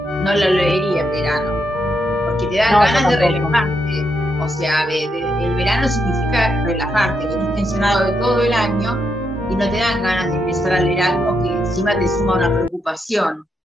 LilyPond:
<<
  \new Staff \with { instrumentName = "Pipe organ" } { \time 3/4 \key g \minor \tempo 4 = 72 << { fis''8 d''2~ d''8 | fis''2~ fis''8 r8 | g''2 ees''4 | d''4 c''4 bes'4 |
a'4 d''8 c''8 bes'4 | } \\ { fis'8 g'8 a'4 bes'4 | a'16 g'16 fis'16 g'16 a'8 fis'16 g'16 a'16 bes'16 a'16 g'16 | g'16 a'16 g'8 f'16 ees'16 d'8 c'16 d'16 ees'8 | fis'16 g'16 fis'8 ees'8 d'16 c'16 bes4 |
f'2 g'8 e'8 | } >> }
  \new Staff \with { instrumentName = "Pipe organ" } { \clef bass \time 3/4 \key g \minor <d, d>16 <ees, ees>16 <d, d>8 <c, c>16 <bes,, bes,>16 <a,, a,>8 <g,, g,>16 <a,, a,>16 <bes,, bes,>8 | <d, d>2~ <d, d>8 r8 | <bes,, bes,>2 <c, c>8 <a,, a,>8~ | <a,, a,>2 <g,, g,>16 <f,, f,>16 <g,, g,>16 <a,, a,>16 |
<d, d>16 <e, e>16 <d, d>8 <c, c>16 <bes,, bes,>16 <a,, a,>8 <g,, g,>16 <a,, a,>16 <bes,, bes,>8 | }
>>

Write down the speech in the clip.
no lo leería en verano, porque te dan ganas de relajarte. O sea, el verano significa relajarte, venís tensionado de todo el año y no te dan ganas de empezar a leer algo que encima te suma una preocupación,